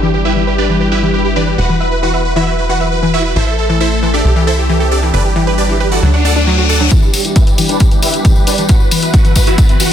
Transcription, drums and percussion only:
6.91 kick, closed hi-hat, tambourine
7.03 tambourine
7.14 open hi-hat, tambourine
7.25 closed hi-hat, tambourine
7.36 kick, closed hi-hat, tambourine
7.47 closed hi-hat, tambourine
7.58 open hi-hat, tambourine
7.68 closed hi-hat, tambourine
7.80 kick, closed hi-hat, tambourine
7.91 closed hi-hat, tambourine
8.02 open hi-hat, tambourine
8.13 closed hi-hat, tambourine
8.25 kick, closed hi-hat, tambourine
8.36 tambourine
8.47 open hi-hat, tambourine
8.58 closed hi-hat, tambourine
8.69 kick, closed hi-hat, tambourine
8.80 tambourine
8.91 open hi-hat, tambourine
9.02 closed hi-hat, tambourine
9.14 kick, closed hi-hat, tambourine
9.25 closed hi-hat, tambourine
9.36 kick, open hi-hat, tambourine
9.47 closed hi-hat, tambourine
9.58 kick, closed hi-hat, tambourine
9.69 closed hi-hat, tambourine
9.80 open hi-hat, tambourine

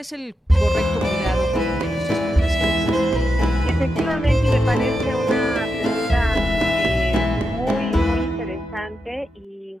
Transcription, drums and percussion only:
0.50 davul low
0.77 davul high
1.01 davul high
1.26 davul high
1.41 davul high
1.81 davul high
2.12 davul high
2.36 davul low
2.64 davul high
2.77 davul high
2.89 davul high
3.13 davul high
3.29 davul high
3.43 davul high
3.69 davul high
3.99 davul high
4.25 davul low
4.52 davul high
4.65 davul high
4.77 davul high
5.00 davul high
5.16 davul high
5.31 davul high
5.56 davul high
5.86 davul high
6.10 davul low
6.37 davul high
6.50 davul high
6.61 davul high
6.85 davul high
7.01 davul high
7.16 davul high
7.41 davul high
7.70 davul high
7.84 davul high
7.95 davul low

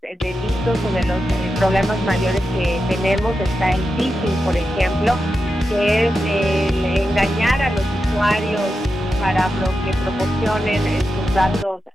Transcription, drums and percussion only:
0.22 kick, closed hi-hat
0.49 kick, closed hi-hat
0.75 snare, closed hi-hat
1.02 kick, closed hi-hat
1.29 kick, closed hi-hat
1.56 closed hi-hat
1.83 snare, closed hi-hat
2.10 open hi-hat
2.37 kick, closed hi-hat
2.65 kick, closed hi-hat
2.91 snare, closed hi-hat
3.18 kick, closed hi-hat
3.46 kick, closed hi-hat
3.72 kick, closed hi-hat
3.99 snare, closed hi-hat
4.26 open hi-hat
4.53 kick, closed hi-hat
4.80 kick, closed hi-hat
5.07 snare, closed hi-hat
5.34 kick, closed hi-hat
5.61 kick, closed hi-hat
5.89 closed hi-hat
6.15 snare, closed hi-hat
6.42 open hi-hat
6.69 kick, closed hi-hat
6.96 kick, closed hi-hat
7.23 snare, closed hi-hat
7.50 kick, closed hi-hat
7.77 kick, closed hi-hat
8.04 kick, closed hi-hat
8.31 snare, closed hi-hat
8.57 open hi-hat
8.85 kick, closed hi-hat
9.12 kick, closed hi-hat
9.38 snare, closed hi-hat
9.65 kick, closed hi-hat
9.93 kick, closed hi-hat
10.20 closed hi-hat
10.46 snare, closed hi-hat
10.73 open hi-hat
11.00 kick, closed hi-hat
11.28 kick, closed hi-hat
11.54 snare, closed hi-hat

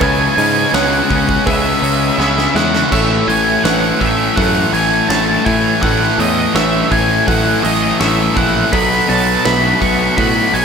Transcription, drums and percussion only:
0.01 kick, open hi-hat
0.38 open hi-hat
0.74 snare, open hi-hat
1.11 kick, open hi-hat
1.29 kick
1.47 kick, open hi-hat
1.84 open hi-hat
2.20 snare
2.38 snare
2.56 snare
2.75 snare
2.92 kick, crash, splash
3.29 open hi-hat
3.65 snare, open hi-hat
4.01 kick, open hi-hat
4.37 kick, open hi-hat
4.74 open hi-hat
5.10 snare, open hi-hat
5.46 kick, open hi-hat
5.83 kick, open hi-hat
6.01 snare
6.20 open hi-hat
6.56 snare, open hi-hat
6.92 kick, open hi-hat
7.28 kick, open hi-hat
7.64 open hi-hat
8.01 snare, open hi-hat
8.37 kick, open hi-hat
8.73 kick, open hi-hat
8.91 snare
9.10 open hi-hat
9.45 snare, open hi-hat
9.82 kick, open hi-hat
10.18 kick, open hi-hat
10.54 open hi-hat

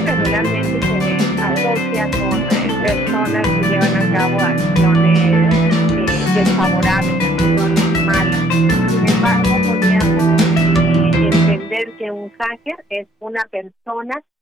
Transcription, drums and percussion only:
0.06 closed hi-hat
0.25 kick, closed hi-hat
0.44 closed hi-hat
0.63 closed hi-hat
0.82 kick, closed hi-hat
1.00 snare, closed hi-hat
1.19 snare, closed hi-hat
1.37 closed hi-hat
1.56 closed hi-hat
1.75 closed hi-hat
1.94 closed hi-hat
2.12 kick, closed hi-hat
2.31 kick, closed hi-hat
2.50 snare, closed hi-hat
2.69 closed hi-hat
2.88 kick, closed hi-hat
3.07 closed hi-hat
3.25 closed hi-hat
3.44 kick, closed hi-hat
3.63 closed hi-hat
3.81 snare, closed hi-hat
4.00 closed hi-hat
4.20 closed hi-hat
4.39 closed hi-hat
4.58 snare, closed hi-hat
4.76 kick, closed hi-hat
4.95 kick
5.14 snare
5.51 kick, snare
5.71 snare
5.89 kick
6.07 kick, crash
6.27 closed hi-hat
6.45 snare, closed hi-hat
6.64 closed hi-hat
6.82 kick, closed hi-hat
7.02 snare, closed hi-hat
7.20 closed hi-hat
7.39 kick, closed hi-hat
7.57 snare, closed hi-hat
7.76 snare, closed hi-hat
7.95 kick, closed hi-hat
8.14 kick, snare, closed hi-hat
8.32 snare, closed hi-hat
8.51 closed hi-hat
8.70 kick, closed hi-hat
8.88 snare, closed hi-hat
9.07 snare, closed hi-hat
9.26 snare, closed hi-hat
9.44 kick, closed hi-hat
9.63 closed hi-hat
9.82 snare, closed hi-hat
10.00 kick, closed hi-hat
10.19 closed hi-hat
10.38 snare, closed hi-hat
10.57 kick, snare, closed hi-hat
10.75 kick, high tom
10.94 mid tom
11.13 floor tom
11.32 snare, crash

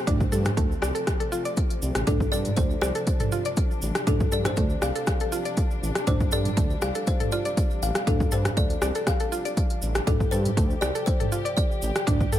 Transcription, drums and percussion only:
0.07 kick, closed hi-hat, mid tom, cabasa
0.21 kick, cabasa
0.32 cabasa
0.45 cross-stick, closed hi-hat, mid tom, cabasa
0.57 kick, closed hi-hat, cabasa
0.72 cabasa
0.82 cross-stick, cabasa
0.95 closed hi-hat, cabasa
1.07 kick, cross-stick, closed hi-hat, cabasa
1.20 closed hi-hat, cabasa
1.32 cabasa
1.45 closed hi-hat, cabasa
1.57 kick, closed hi-hat, cabasa
1.70 closed hi-hat, cabasa
1.82 cabasa
1.95 cross-stick, closed hi-hat, cabasa
2.07 kick, closed hi-hat, mid tom, cabasa
2.20 kick, cabasa
2.33 cabasa
2.45 closed hi-hat, mid tom, cabasa
2.57 kick, closed hi-hat, cabasa
2.70 cabasa
2.82 cross-stick, cabasa
2.95 closed hi-hat, cabasa
3.07 kick, closed hi-hat, cabasa
3.20 closed hi-hat, mid tom, cabasa
3.32 cabasa
3.45 closed hi-hat, cabasa
3.57 kick, closed hi-hat, cabasa
3.71 cabasa
3.82 cabasa
3.95 cross-stick, closed hi-hat, cabasa
4.07 kick, closed hi-hat, mid tom, cabasa
4.20 kick, cabasa
4.32 cabasa
4.45 cross-stick, closed hi-hat, mid tom, cabasa
4.57 kick, closed hi-hat, cabasa
4.70 cabasa
4.82 cross-stick, cabasa
4.96 closed hi-hat, cabasa
5.07 kick, cross-stick, closed hi-hat, cabasa
5.20 closed hi-hat, cabasa
5.32 cabasa
5.45 closed hi-hat, cabasa
5.57 kick, closed hi-hat, cabasa
5.71 cabasa
5.83 cabasa
5.95 cross-stick, closed hi-hat, cabasa
6.07 kick, closed hi-hat, mid tom, cabasa
6.20 kick, cabasa
6.32 cabasa
6.45 closed hi-hat, mid tom, cabasa
6.57 kick, closed hi-hat, cabasa
6.70 cabasa
6.82 cross-stick, cabasa
6.95 closed hi-hat, cabasa
7.07 kick, closed hi-hat, cabasa
7.20 closed hi-hat, mid tom, cabasa
7.32 cabasa
7.45 closed hi-hat, cabasa
7.57 kick, closed hi-hat, cabasa
7.70 cabasa
7.83 cabasa
7.95 cross-stick, closed hi-hat, cabasa
8.07 kick, closed hi-hat, mid tom, cabasa
8.20 kick, cabasa
8.32 cabasa
8.45 cross-stick, closed hi-hat, mid tom, cabasa
8.57 kick, closed hi-hat, cabasa
8.70 closed hi-hat, cabasa
8.82 cross-stick, cabasa
8.95 closed hi-hat, cabasa
9.07 kick, cross-stick, closed hi-hat, cabasa
9.20 closed hi-hat, cabasa
9.32 cabasa
9.45 closed hi-hat, cabasa
9.57 kick, closed hi-hat, cabasa
9.70 closed hi-hat, cabasa
9.82 cabasa
9.95 cross-stick, closed hi-hat, cabasa
10.07 kick, closed hi-hat, mid tom, cabasa
10.20 kick, cabasa
10.32 cabasa
10.45 closed hi-hat, mid tom, cabasa
10.57 kick, closed hi-hat, cabasa
10.70 cabasa
10.82 cross-stick, cabasa
10.95 closed hi-hat, cabasa
11.06 kick, closed hi-hat, cabasa
11.20 closed hi-hat, mid tom, cabasa
11.32 cabasa
11.46 closed hi-hat, cabasa
11.57 kick, closed hi-hat, cabasa
11.71 cabasa
11.82 cabasa
11.95 cross-stick, closed hi-hat, cabasa
12.07 kick, closed hi-hat, mid tom, cabasa
12.21 kick, cabasa
12.33 cabasa

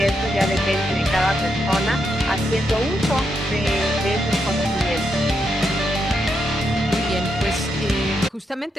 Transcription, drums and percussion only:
0.09 kick, crash
0.41 snare, crash
0.57 kick
0.73 crash
1.06 kick, crash
1.39 crash
1.72 snare, crash
2.05 crash
2.21 kick
2.38 crash
2.70 kick, crash
3.03 snare, crash
3.19 kick
3.36 crash
3.67 kick, crash
4.01 crash
4.33 snare, crash
4.65 crash
4.81 kick
4.97 crash
5.30 kick, crash
5.62 snare, crash
5.95 crash
6.11 kick
6.28 kick, crash
6.61 crash
6.92 snare, crash
7.25 crash
7.41 kick
7.58 crash
7.90 kick, crash
8.22 snare, crash

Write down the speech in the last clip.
eso ya depende de cada persona haciendo uso de, de esos conocimientos. Muy bien, pues eh, justamente